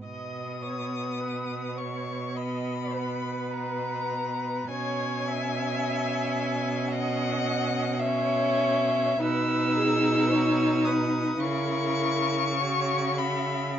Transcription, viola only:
0.05 D#5
0.62 C#5
1.21 B4
1.76 C#5
2.35 D#5
2.95 B4
4.71 C#5
5.27 E5
6.91 D#5
8.01 C#5
9.20 B4
9.77 G#4
10.30 C#5
10.86 B4
11.44 A#4
12.57 C#5
13.18 E5

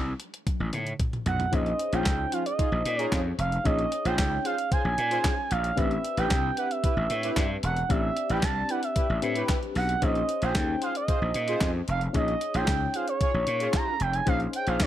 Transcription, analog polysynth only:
1.92 F3 C#4 F4
2.32 F3 C#4 F4
2.58 D#4 F4 G#4
2.98 D#4 F4 G#4
4.05 F4 G#4 C5
4.44 F4 G#4 C5
4.71 F4 G#4 C5
5.11 F4 G#4 C5
6.17 E4 G4 B4
6.58 E4 G4 B4
6.83 E4 G4 B4
7.24 E4 G4 B4
8.30 E4 G4 B4
8.70 E4 G4 B4
8.96 E4 G4 B4
9.36 E4 G4 B4
10.42 F4 G#4 C5
10.81 F4 G#4 C5
11.08 F4 G#4 C5
11.48 F4 G#4 C5
12.54 F4 G#4 C5
12.95 F4 G#4 C5
13.21 F4 G#4 C#5
13.61 F4 G#4 C#5
14.67 F4 G#4 C5

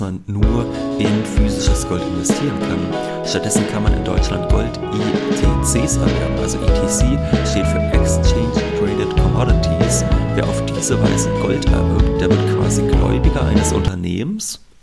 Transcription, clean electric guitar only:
0.42 C#3
0.73 B3
1.05 C#4
1.36 B3
1.67 G#4
1.99 C#4
2.30 G#4
2.62 C#4
2.92 E3
3.25 B3
3.57 D#4
3.88 B3
4.19 G#4
4.50 D#4
4.82 G#4
5.14 C#3
5.45 C#3 G#4
5.76 B3
6.08 E4
6.39 G#4
6.69 G#3
7.01 E4
7.32 B3
7.62 E4
7.93 E3 G#4
8.25 B3
8.56 D#4
8.87 G#4
9.18 F#3
9.80 B3
10.11 A2
10.43 A2 E4
11.06 C#4
11.37 E4
11.67 E3
11.99 C#4
12.30 G#3
12.62 C#4
12.93 B2 A4
13.23 B3
13.54 D#4

